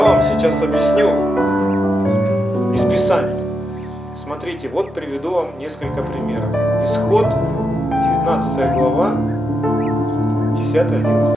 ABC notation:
X:1
M:4/4
L:1/16
Q:1/4=85
K:D
V:1 name="Grand piano"
e4 d4 B4 c4 | d12 z4 | [K:Dm] z4 d4 e4 g4 | f6 A8 d2 |]
V:2 name="Grand piano" clef=bass
(3D,,2 A,2 D2 (3E2 D2 F2 (3G,,2 G,2 [EG]2 (3A,,2 G,2 [B,F]2 | [D,,F,A,F]16 | [K:Dm] D,, F, [A,A] A,,2 F, [A,A] A,, ^C,, E, [A,A] ^C,2 E, [A,A] C, | D,, D, [A,F] A,,2 D, [A,F] A,, D, A,, [A,F] D,2 A,, [A,F] D, |]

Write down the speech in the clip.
вам сейчас объясню из Писаний. Смотрите, вот приведу вам несколько примеров. Исход, 19 глава, 10-11